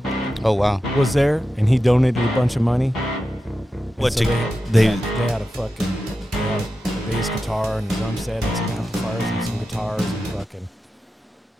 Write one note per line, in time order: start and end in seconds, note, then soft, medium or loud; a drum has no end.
0.05 0.20 C1 medium
0.05 0.25 C2 medium
0.05 0.26 G2 medium
0.05 0.26 C3 loud
0.30 0.46 C1 medium
0.57 0.73 C1 medium
0.83 0.99 C1 medium
0.83 1.05 C2 medium
0.83 1.05 G2 medium
0.83 1.05 C3 loud
1.09 1.25 C1 medium
1.36 1.52 C1 medium
1.62 1.77 C1 medium
1.89 2.04 C1 medium
2.15 2.30 C1 medium
2.15 2.36 C2 medium
2.15 2.36 G2 medium
2.15 2.36 C3 medium
2.42 2.57 C1 medium
2.68 2.83 C1 medium
2.95 3.10 C1 medium
2.95 3.15 C2 medium
2.95 3.15 G2 medium
2.95 3.15 C3 medium
3.20 3.35 C1 medium
3.45 3.61 C1 medium
3.72 3.88 C1 medium
3.98 4.13 C1 medium
4.24 4.40 G#1 medium
4.24 4.45 G#2 medium
4.24 4.46 D#3 medium
4.24 4.46 G#3 loud
4.24 kick loud
4.24 ride medium
4.50 4.66 G#1 medium
4.50 ride medium
4.64 snare soft
4.76 4.92 G#1 medium
4.76 snare medium
4.76 ride medium
5.02 5.18 G#1 medium
5.02 5.24 G#2 medium
5.02 5.24 D#3 medium
5.02 5.24 G#3 loud
5.02 ride medium
5.28 5.44 G#1 medium
5.28 ride medium
5.54 5.70 G#1 medium
5.54 ride medium
5.80 5.96 G#1 medium
5.80 snare loud
5.80 ride loud
6.07 6.23 G#1 medium
6.07 ride medium
6.20 snare soft
6.32 6.49 G#1 loud
6.32 6.54 G#2 medium
6.32 6.54 D#3 medium
6.32 6.55 G#3 medium
6.32 kick loud
6.32 ride loud
6.59 6.75 G#1 medium
6.59 ride medium
6.85 7.01 G#1 medium
6.85 snare loud
6.85 ride medium
7.10 7.26 G#1 medium
7.10 7.33 G#2 medium
7.10 7.33 D#3 medium
7.10 7.34 G#3 medium
7.10 ride medium
7.36 7.53 G#1 loud
7.36 ride medium
7.63 7.79 G#1 medium
7.63 ride medium
7.89 8.05 G#1 medium
7.89 snare loud
7.89 ride medium
8.17 8.32 G#1 medium
8.17 ride medium
8.41 8.57 A#1 medium
8.41 8.63 A#2 medium
8.41 8.63 F3 medium
8.41 8.64 A#3 loud
8.41 kick loud
8.41 ride medium
8.68 8.84 A#1 medium
8.68 ride medium
8.82 snare soft
8.94 9.10 A#1 medium
8.94 snare loud
8.94 ride medium
9.19 9.36 A#1 medium
9.19 9.41 A#2 medium
9.19 9.41 F3 medium
9.19 9.41 A#3 loud
9.19 ride medium
9.45 9.61 A#1 medium
9.45 ride medium
9.72 9.88 A#1 medium
9.72 ride medium
9.97 10.13 A#1 medium
9.97 snare loud
9.97 ride medium
10.24 10.40 C1 medium
10.24 ride medium
10.38 snare soft